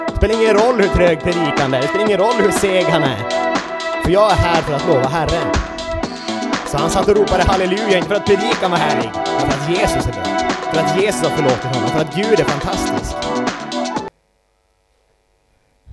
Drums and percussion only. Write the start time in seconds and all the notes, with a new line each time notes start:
0.08 kick, closed hi-hat
0.21 closed hi-hat
0.33 open hi-hat
0.46 closed hi-hat
0.58 kick, snare, closed hi-hat
0.71 cross-stick, closed hi-hat
0.83 open hi-hat
0.96 closed hi-hat
1.07 kick, closed hi-hat
1.20 closed hi-hat
1.32 open hi-hat
1.45 closed hi-hat
1.57 kick, snare, closed hi-hat
1.70 closed hi-hat
1.82 open hi-hat
1.95 closed hi-hat
2.06 kick, closed hi-hat
2.19 closed hi-hat
2.31 open hi-hat
2.44 closed hi-hat
2.56 kick, snare, closed hi-hat
2.69 cross-stick, closed hi-hat
2.81 open hi-hat
2.94 closed hi-hat
3.05 kick, closed hi-hat
3.19 closed hi-hat
3.31 open hi-hat
3.44 closed hi-hat
3.55 kick, snare, closed hi-hat
3.68 closed hi-hat
3.80 open hi-hat
3.93 closed hi-hat
4.05 kick, closed hi-hat
4.18 closed hi-hat
4.30 open hi-hat
4.43 closed hi-hat
4.54 kick, snare, closed hi-hat
4.67 cross-stick, closed hi-hat
4.79 open hi-hat
4.92 closed hi-hat
5.04 kick, closed hi-hat
5.17 closed hi-hat
5.29 open hi-hat
5.42 closed hi-hat
5.54 kick, snare, closed hi-hat
5.67 closed hi-hat
5.78 open hi-hat
5.91 closed hi-hat
6.03 kick, closed hi-hat, crash, shaker
6.16 closed hi-hat, shaker
6.28 open hi-hat
6.42 shaker
6.53 kick, snare, closed hi-hat, shaker
6.66 cross-stick, closed hi-hat, shaker
6.78 open hi-hat
6.91 closed hi-hat, shaker
7.02 kick, closed hi-hat, shaker
7.16 closed hi-hat, shaker
7.27 open hi-hat
7.40 closed hi-hat, shaker
7.52 kick, snare, closed hi-hat, shaker
7.65 closed hi-hat, shaker
7.77 open hi-hat
7.90 closed hi-hat, shaker
8.02 kick, closed hi-hat, shaker
8.15 closed hi-hat, shaker
8.26 open hi-hat
8.40 shaker
8.51 kick, snare, closed hi-hat, shaker
8.64 cross-stick, open hi-hat, shaker
8.76 open hi-hat
8.89 closed hi-hat, shaker
9.01 kick, closed hi-hat, shaker
9.14 closed hi-hat, shaker
9.26 open hi-hat
9.39 closed hi-hat, shaker
9.50 kick, snare, closed hi-hat, shaker
9.63 closed hi-hat, shaker
9.75 open hi-hat
9.88 closed hi-hat, shaker
10.00 kick, closed hi-hat, shaker
10.13 closed hi-hat, shaker
10.25 open hi-hat
10.38 shaker
10.49 kick, snare, closed hi-hat, shaker
10.63 cross-stick, closed hi-hat, shaker
10.74 open hi-hat
10.87 closed hi-hat, shaker
10.99 kick, closed hi-hat, shaker
11.12 closed hi-hat, shaker
11.24 open hi-hat
11.37 closed hi-hat, shaker
11.48 kick, snare, closed hi-hat, shaker
11.62 closed hi-hat, shaker
11.73 open hi-hat
11.87 closed hi-hat, shaker
11.98 kick, closed hi-hat, shaker
12.11 closed hi-hat, shaker
12.23 open hi-hat
12.36 closed hi-hat, shaker
12.48 kick, snare, closed hi-hat, shaker
12.61 cross-stick, open hi-hat, shaker
12.73 open hi-hat
12.86 closed hi-hat, shaker
12.97 kick, closed hi-hat, shaker
13.10 closed hi-hat, shaker
13.22 open hi-hat
13.35 closed hi-hat, shaker
13.47 kick, snare, closed hi-hat, shaker
13.60 closed hi-hat, shaker
13.72 open hi-hat
13.85 closed hi-hat, shaker
13.96 kick, closed hi-hat, shaker